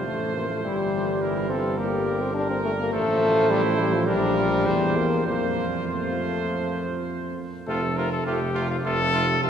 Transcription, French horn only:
0.06 0.35 A3 medium
0.36 0.50 A#3 medium
0.51 0.64 A3 medium
0.64 1.48 G3 medium
1.49 1.80 C4 medium
1.78 2.23 A#3 medium
2.21 2.34 C4 medium
2.34 2.49 D4 medium
2.50 2.64 C4 medium
2.65 2.71 A3 medium
2.80 2.95 A#3 medium
2.93 3.52 A3 loud
3.50 3.64 G3 loud
3.64 3.81 A3 medium
3.79 3.95 G3 loud
3.93 4.09 F3 medium
4.07 4.98 G3 loud
4.97 5.26 A#3 medium
5.27 5.65 A#3 medium
5.86 7.03 A3 medium
7.68 7.81 A3 medium
7.98 8.11 A3 medium
8.26 8.39 A3 medium
8.55 8.68 A3 medium
8.85 8.98 A3 medium
9.14 9.27 A3 medium
9.42 9.49 A3 medium

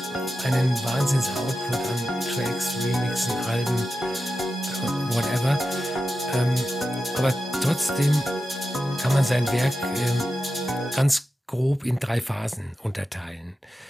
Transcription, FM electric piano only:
0.15 0.28 F#3 medium
0.15 0.28 C#4 medium
0.15 0.28 F#4 medium
0.15 0.28 A#4 medium
0.15 0.28 F5 medium
0.52 0.63 F#3 medium
0.52 0.63 C#4 medium
0.52 0.63 F#4 medium
0.52 0.63 A#4 medium
0.52 0.63 F5 medium
1.00 1.19 C#3 medium
1.00 1.19 C#4 medium
1.00 1.19 F4 medium
1.00 1.19 B4 medium
1.00 1.19 D#5 medium
1.36 1.49 F#3 medium
1.36 1.49 C#4 medium
1.36 1.49 F4 medium
1.36 1.49 B4 medium
1.36 1.49 D#5 medium
1.73 1.92 F#3 medium
1.73 1.92 C#4 medium
1.73 1.92 F#4 medium
1.73 1.92 A#4 medium
1.73 1.92 F5 medium
2.08 2.21 F#3 medium
2.08 2.21 C#4 medium
2.08 2.21 F#4 medium
2.08 2.21 A#4 medium
2.08 2.21 F5 medium
2.46 2.55 C#4 medium
2.46 2.55 F#4 medium
2.46 2.55 A#4 medium
2.46 2.55 F5 medium
2.94 3.13 B2 medium
2.94 3.13 D4 medium
2.94 3.13 G#4 medium
2.94 3.13 B4 medium
2.94 3.13 F#5 medium
3.29 3.42 B2 medium
3.29 3.42 D4 medium
3.29 3.42 G#4 medium
3.29 3.42 B4 medium
3.29 3.42 F#5 medium
3.66 3.85 F#3 medium
3.66 3.85 C#4 medium
3.66 3.85 F#4 medium
3.66 3.85 A#4 medium
3.66 3.85 F5 medium
4.02 4.15 F#3 medium
4.02 4.15 C#4 medium
4.02 4.15 F#4 medium
4.02 4.15 A#4 medium
4.02 4.15 F5 medium
4.39 4.50 F#3 medium
4.39 4.50 C#4 medium
4.39 4.50 F#4 medium
4.39 4.50 A#4 medium
4.39 4.50 F5 medium
4.88 5.06 C#3 medium
4.88 5.06 C#4 medium
4.88 5.06 F4 medium
4.88 5.06 B4 medium
4.88 5.06 D#5 medium
5.23 5.36 F#3 medium
5.23 5.36 C#4 medium
5.23 5.36 F4 medium
5.23 5.36 B4 medium
5.23 5.36 D#5 medium
5.60 5.79 F#3 medium
5.60 5.79 C#4 medium
5.60 5.79 F#4 medium
5.60 5.79 A#4 medium
5.60 5.79 F5 medium
5.95 6.08 F#3 medium
5.95 6.08 C#4 medium
5.95 6.08 F#4 medium
5.95 6.08 A#4 medium
5.95 6.08 F5 medium
6.33 6.43 C#4 medium
6.33 6.43 F#4 medium
6.33 6.43 A#4 medium
6.33 6.43 F5 medium
6.81 7.00 B2 medium
6.81 7.00 D4 medium
6.81 7.00 G#4 medium
6.81 7.00 B4 medium
6.81 7.00 F#5 medium
7.16 7.29 B2 medium
7.16 7.29 D4 medium
7.16 7.29 G#4 medium
7.16 7.29 B4 medium
7.16 7.29 F#5 medium
7.54 7.72 F#3 medium
7.54 7.72 C#4 medium
7.54 7.72 F#4 medium
7.54 7.72 A#4 medium
7.54 7.72 F5 medium
7.89 8.02 F#3 medium
7.89 8.02 C#4 medium
7.89 8.02 F#4 medium
7.89 8.02 A#4 medium
7.89 8.02 F5 medium
8.26 8.37 F#3 medium
8.26 8.37 C#4 medium
8.26 8.37 F#4 medium
8.26 8.37 A#4 medium
8.26 8.37 F5 medium
8.75 8.93 C#3 medium
8.75 8.93 C#4 medium
8.75 8.93 F4 medium
8.75 8.93 B4 medium
8.75 8.93 D#5 medium
9.10 9.23 F#3 medium
9.10 9.23 C#4 medium
9.10 9.23 F4 medium
9.10 9.23 B4 medium
9.10 9.23 D#5 medium
9.47 9.66 F#3 medium
9.47 9.66 C#4 medium
9.47 9.66 F#4 medium
9.47 9.66 A#4 medium
9.47 9.66 F5 medium
9.82 9.95 F#3 medium
9.82 9.95 C#4 medium
9.82 9.95 F#4 medium
9.82 9.95 A#4 medium
9.82 9.95 F5 medium
10.20 10.30 C#4 medium
10.20 10.30 F#4 medium
10.20 10.30 A#4 medium
10.20 10.30 F5 medium
10.68 10.87 B2 medium
10.68 10.87 D4 medium
10.68 10.87 G#4 medium
10.68 10.87 B4 medium
10.68 10.87 F#5 medium

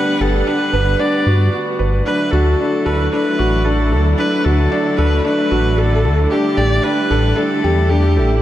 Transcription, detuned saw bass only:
0.21 0.43 G1 loud
0.73 0.96 G1 loud
1.27 1.49 G2 medium
1.80 2.02 G1 loud
2.33 2.55 D2 loud
2.87 3.09 D2 loud
3.40 3.94 A1 loud
3.93 4.15 D2 loud
4.46 4.68 D2 medium
4.99 5.21 D2 loud
5.52 6.06 A1 loud
6.05 6.27 D2 loud
6.58 6.80 A1 loud
7.11 7.33 A1 loud
7.65 8.19 E2 loud
8.18 8.40 A1 loud

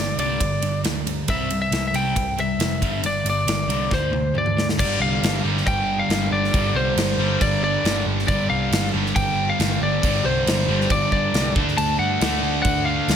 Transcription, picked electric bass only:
0.00 0.15 G1 medium
0.17 0.36 C2 medium
0.40 0.59 G1 loud
0.61 0.81 G1 medium
0.83 1.22 D2 medium
1.28 1.66 C2 medium
1.71 1.91 C2 medium
1.93 2.12 C2 medium
2.16 2.54 C2 loud
2.59 2.82 F1 medium
2.82 3.01 G1 medium
3.03 3.22 G1 medium
3.24 3.44 G1 medium
3.46 3.66 G1 medium
3.67 3.87 C2 medium
3.91 4.10 D2 medium
4.11 4.31 D2 loud
4.34 4.81 D2 medium
4.79 4.96 G1 medium
5.00 5.18 C2 loud
5.22 5.40 G1 medium
5.44 5.61 G1 medium
5.66 6.01 G1 loud
6.09 6.27 G1 medium
6.31 6.49 G1 loud
6.53 6.71 G1 medium
6.74 6.92 C2 medium
6.96 7.14 G1 medium
7.18 7.36 G1 loud
7.41 7.76 G1 loud
7.84 8.02 G1 loud
8.06 8.24 G1 medium
8.29 8.46 G1 medium
8.50 8.67 C2 loud
8.71 8.89 G1 medium
8.94 9.11 G1 loud
9.16 9.50 G1 loud
9.59 9.77 G1 medium
9.81 9.99 G1 medium
10.03 10.20 G1 loud
10.25 10.42 C2 medium
10.47 10.64 G1 medium
10.68 10.86 G1 medium
10.90 11.25 G1 medium
11.33 11.51 C2 medium
11.56 11.73 D2 medium
11.77 11.95 D2 loud
11.98 12.16 G2 medium
12.21 12.38 D2 medium
12.43 12.60 D2 medium
12.65 12.99 D2 medium
13.08 13.16 D2 medium

